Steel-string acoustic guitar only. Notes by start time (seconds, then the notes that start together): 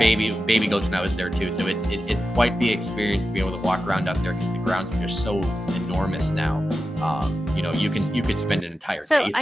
0.04 F2 C3 F3 G#3 C4 G#4
0.80 F3 G#3 C4 G#4
0.94 F3 G#3 C4 G#4
1.32 F3 G#3 C4 G#4
1.58 F3 G#3 C4 G#4
1.83 F3 G#3 C4 G#4
2.08 A#2 F3 A#3 D4 F4
2.86 F3 A#3 D4 F4
2.98 A#3 D4 F4
3.37 F3 A#3 D4 F4
3.63 F3 A#3 D4 F4
3.89 F3 A#3 D4 F4
4.14 A#2 F3 A#3 D4 F4
4.90 F3 A#3 D4 F4
5.03 A#3 D4 F4
5.42 F3 A#3 D4 F4
5.67 F3 A#3 D4 F4
5.93 F3 A#3 D4 F4
6.18 G#2 D#3 G#3 C4 D#4
6.95 D#3 G#3 C4 D#4
7.08 G#3 C4 D#4
7.47 D#3 G#3 C4 D#4
7.72 D#3 G#3 C4 D#4
7.97 D#3 G#3 C4 D#4
8.24 G#2 D#3 G#3 C4 D#4